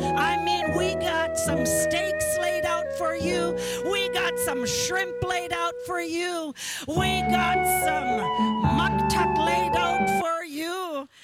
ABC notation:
X:1
M:4/4
L:1/16
Q:1/4=71
K:B
V:1 name="Flute"
g3 d e4 d6 c2 | B12 z4 | [K:D] f6 b2 a6 g2 |]
V:2 name="Grand piano"
[E,,B,EFc]4 [E,,B,EFc]4 [E,,B,EGB]8 | [B,,,B,DGB]16 | [K:D] (3D,,2 A,2 F2 (3c2 A2 A,2 (3D,,2 G,2 F2 (3c2 B2 G,2 |]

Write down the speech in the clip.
I mean, we got some steaks laid out for you. We got some shrimp laid out for you. We got some muktak laid out for you.